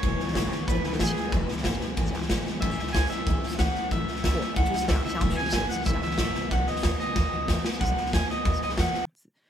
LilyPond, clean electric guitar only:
\new Staff \with { instrumentName = "Clean electric guitar" } { \time 4/4 \key e \major \tempo 4 = 185 cis''2 b'8 b'8 gis'4 | r1 | e''4 gis''8 e''4. fis''4 | e''4 e''4 fis''4 e''8 e''8~ |
e''8 gis''8 gis''8 fis''8 e''8 e''8 e''4 | fis''8 dis''4 dis''2 r8 | fis''4 gis''8 dis''4 dis''8 fis''4 | }